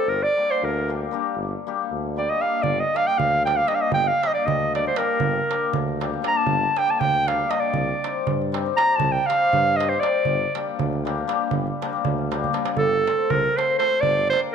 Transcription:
Already playing: hammered dulcimer G3, clarinet A4
0.06 tuba G1, clarinet A#4
0.23 clarinet D5
0.37 hammered dulcimer G3 A#3 D4 G4
0.51 clarinet C5
0.63 tuba D2, clarinet A#4
0.88 hammered dulcimer G3 A#3 D4 G4
1.11 hammered dulcimer G3 A#3 D4 G4
1.35 tuba G1
1.67 hammered dulcimer G3 A#3 D4 G4
1.90 tuba D2
2.16 hammered dulcimer G3 A#3 D4 G4, clarinet D5
2.30 clarinet D#5
2.40 hammered dulcimer G3 A#3 D4 G4, clarinet F5
2.63 tuba G1, clarinet D5, darbuka dum
2.80 clarinet D#5
2.94 hammered dulcimer G3 A#3 D4 G4, clarinet F5, darbuka tek
3.07 clarinet G5
3.18 tuba D2, clarinet F5, darbuka dum
3.34 darbuka tek
3.45 hammered dulcimer G3 A#3 D4 G4, clarinet G5, darbuka tek
3.57 clarinet F5, darbuka tek
3.68 hammered dulcimer G3 A#3 D4 G4, clarinet D#5, darbuka tek
3.75 clarinet F5
3.82 clarinet D#5
3.90 tuba G1, clarinet G5, darbuka dum
4.08 clarinet F5
4.23 hammered dulcimer G3 A#3 D4 G4, clarinet D#5, darbuka tek
4.34 clarinet D5
4.45 tuba D2, clarinet D#5, darbuka dum
4.61 darbuka tek
4.75 hammered dulcimer G3 A#3 D4 G4, clarinet D5, darbuka tek
4.87 clarinet C5, darbuka tek
4.96 hammered dulcimer G3 A#3 D4 G4, clarinet A#4, darbuka tek
5.20 tuba G1, darbuka dum
5.50 hammered dulcimer G3 A#3 D4 G4, darbuka tek
5.73 tuba D2, darbuka dum
5.88 darbuka tek
6.00 hammered dulcimer G3 A#3 D4 G4, darbuka tek
6.14 darbuka tek
6.22 hammered dulcimer G3 A#3 D4 G4, darbuka tek
6.28 clarinet A#5
6.37 clarinet A5
6.46 tuba G1, darbuka dum
6.76 hammered dulcimer G3 A#3 D4 G4, clarinet G5, darbuka tek
6.90 clarinet A5, darbuka tek
7.00 tuba D2, clarinet G5, darbuka dum
7.15 darbuka tek
7.28 hammered dulcimer G3 A#3 D4 G4, clarinet F5, darbuka tek
7.39 darbuka tek
7.50 hammered dulcimer G3 A#3 D4 G4, clarinet D#5, darbuka tek
7.60 clarinet D5, darbuka tek
7.73 tuba C2, darbuka dum
8.04 hammered dulcimer G3 C4 D#4 G4, darbuka tek
8.27 tuba G2, darbuka dum
8.41 darbuka tek
8.52 hammered dulcimer G3 C4 D#4 G4, darbuka tek
8.66 darbuka tek
8.76 hammered dulcimer G3 C4 D#4 G4, clarinet A#5, darbuka tek
8.96 tuba C2, clarinet A5, darbuka dum
9.12 clarinet G5
9.26 hammered dulcimer G3 C4, clarinet F5, darbuka tek
9.31 hammered dulcimer D#4 G4
9.53 tuba G2, darbuka dum
9.67 darbuka tek
9.77 hammered dulcimer G3, clarinet D#5, darbuka tek
9.81 hammered dulcimer C4 D#4 G4
9.89 clarinet C5, darbuka tek
10.00 hammered dulcimer G3 C4 D#4 G4, clarinet D5, darbuka tek
10.25 tuba G1, darbuka dum
10.54 hammered dulcimer G3 A#3 D4 G4, darbuka tek
10.79 tuba D2, darbuka dum
10.93 darbuka tek
11.05 hammered dulcimer G3 A#3 D4 G4, darbuka tek
11.18 darbuka tek
11.27 hammered dulcimer G3 A#3 D4 G4, darbuka tek
11.51 tuba G1, darbuka dum
11.67 darbuka tek
11.82 hammered dulcimer G3 A#3 D4 G4, darbuka tek
11.93 darbuka tek
12.05 tuba D2, darbuka dum
12.18 darbuka tek
12.31 hammered dulcimer G3 A#3 D4 G4, darbuka tek
12.44 darbuka dum
12.53 hammered dulcimer G3 A#3 D4 G4, darbuka tek
12.65 darbuka tek
12.76 tuba G1, clarinet A4, darbuka dum
12.92 darbuka tek
13.07 hammered dulcimer A3 C4 F4 A4, darbuka tek
13.30 tuba C2, clarinet A#4, darbuka dum
13.46 darbuka tek
13.57 hammered dulcimer A3 C4 F4 A4, clarinet C5, darbuka tek
13.70 darbuka tek
13.79 hammered dulcimer A3 C4 F4 A4, clarinet C5, darbuka tek
14.01 tuba G1, clarinet D5, darbuka dum
14.18 darbuka tek
14.30 hammered dulcimer A#3, clarinet C5, darbuka tek
14.34 hammered dulcimer D4 G4 A#4

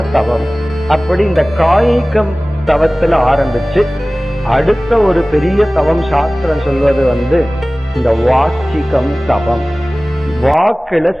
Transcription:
Already playing: detuned saw bass D2, analog synth pad D3 F3 A3 E4 F4
0.04 alto saxophone A4
0.70 alto saxophone A4
1.19 alto saxophone C5
1.35 alto saxophone D5
2.67 detuned saw bass G1, analog synth pad A#2 D3 G3 D4 G4, alto saxophone A#4
3.33 alto saxophone D5
3.99 alto saxophone C5
4.49 alto saxophone A#4
4.65 alto saxophone A4
5.31 detuned saw bass C2, analog synth pad C3 E3 E5, alto saxophone G4
5.97 alto saxophone G4
6.47 alto saxophone A#4
6.63 alto saxophone C5
7.62 alto saxophone A#4
7.95 detuned saw bass D2, analog synth pad D3 F3 A3 F4, alto saxophone A4
8.61 alto saxophone G4
9.27 alto saxophone F4
9.93 alto saxophone A4

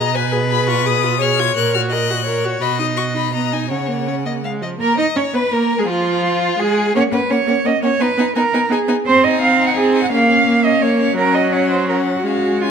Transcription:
Already playing: cello B2, viola G#4, violin D#5 A#5
0.14 viola B4, violin B4 G#5
0.32 viola G#4
0.50 viola G#4, violin B5
0.68 viola F4, violin C#6
0.85 viola G#4, violin D#6
1.04 viola F4
1.20 viola G#4, violin C#5 F6
1.39 viola F4, violin G#6
1.56 cello A#2, viola A#4, violin F#6
1.74 viola F#4, violin F6
1.90 viola A#4, violin D#5 F#6
2.10 viola F#4
2.25 viola A#4, violin C#5
2.45 viola F#4
2.61 cello B2, viola F#4, violin D#5 B5
2.79 viola D#4, violin D#6
2.97 viola F#4, violin C#6
3.14 viola D#4, violin B5
3.34 viola B3, violin D#5 A#5
3.53 viola D#4, violin G#5
3.70 cello C#3, viola C#4, violin C#5 F#5
3.88 viola A#3
4.07 viola C#4, violin C#5
4.25 viola A#3, violin D#5
4.43 viola G#3, violin F5
4.62 viola F3, violin D#5
4.79 viola A#3, violin A#4, cello A#4
4.98 viola D#4, violin D#5, cello D#5
5.16 viola C#4, violin C#5, cello C#5
5.33 viola B3, cello B4, violin B4
5.51 viola A#3, violin A#4, cello A#4
5.79 viola G#3, violin G#4, cello G#4
5.88 viola F3, violin F4, cello F4
6.59 viola G#3, violin G#4, cello G#4
6.95 viola A#3, violin C#4 F#5, cello C#5
7.11 viola A#3, violin C#4 F#5, cello B4
7.30 viola A#3, violin C#4 F#5, cello C#5
7.47 viola A#3, violin C#4 F#5
7.65 viola A#3, violin C#4 F#5, cello D#5
7.82 viola A#3, violin C#4 F#5, cello C#5
7.99 viola B3, violin D#4 G#5, cello B4
8.17 viola B3, violin D#4 G#5
8.35 viola B3, violin D#4 G#5, cello A#4
8.53 viola B3, violin D#4 G#5
8.69 viola B3, violin D#4 G#5, cello G#4
8.88 viola B3, violin D#4 G#5
9.06 viola C4, cello C5
9.23 violin D#4 G#5, cello D#5
9.41 viola C4, cello F5
9.58 violin D#4 G#5
9.67 cello F#5
9.76 viola C4, cello G#4
9.94 violin D#4 G#5
10.02 cello F#5
10.10 viola A#3, violin C#4 F5, cello F5
10.28 violin C#4 F5
10.46 viola A#3
10.63 violin C#4 F5, cello D#5
10.82 viola A#3, cello C#5
10.99 violin C#4 F5
11.16 viola F#3, violin C#4 F#5, cello A#4
11.34 cello D#5
11.52 violin C#4 F#5, cello C#5
11.70 cello C5
11.88 violin C#4 F#5, cello A#4
12.16 cello F#4
12.24 viola G#3, violin C#4 F5, cello F#4
12.61 violin C#4 G#5, cello F4

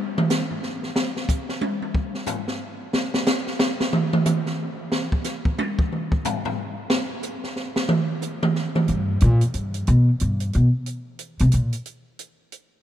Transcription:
0.18 mid tom
0.30 snare, hi-hat pedal
0.51 floor tom
0.63 snare
0.83 snare
0.96 snare
1.16 snare
1.29 kick, hi-hat pedal
1.49 snare
1.61 high tom
1.82 high tom
1.95 kick
2.15 snare
2.26 floor tom, hi-hat pedal
2.48 snare
2.93 snare
3.14 snare
3.26 snare, hi-hat pedal
3.47 snare
3.59 snare
3.80 snare
3.93 mid tom
4.13 mid tom
4.25 hi-hat pedal, mid tom
4.46 snare
4.92 snare
5.12 kick
5.24 snare, hi-hat pedal
5.45 kick
5.58 high tom
5.79 kick
5.92 mid tom
6.12 kick
6.25 floor tom, hi-hat pedal
6.45 floor tom
6.90 snare
7.23 hi-hat pedal
7.44 snare
7.56 snare
7.76 snare
7.89 mid tom
8.22 hi-hat pedal
8.43 mid tom
8.55 snare
8.75 mid tom
8.88 upright bass G2, closed hi-hat
9.20 upright bass A#2, closed hi-hat
9.41 closed hi-hat
9.54 upright bass G2, closed hi-hat
9.74 closed hi-hat
9.87 upright bass B2, closed hi-hat
10.20 upright bass G2, closed hi-hat
10.40 closed hi-hat
10.53 upright bass B2, closed hi-hat
10.86 closed hi-hat
11.19 closed hi-hat
11.39 upright bass C3, closed hi-hat
11.52 upright bass A#2, closed hi-hat
11.73 closed hi-hat
11.85 closed hi-hat
12.19 closed hi-hat
12.52 closed hi-hat

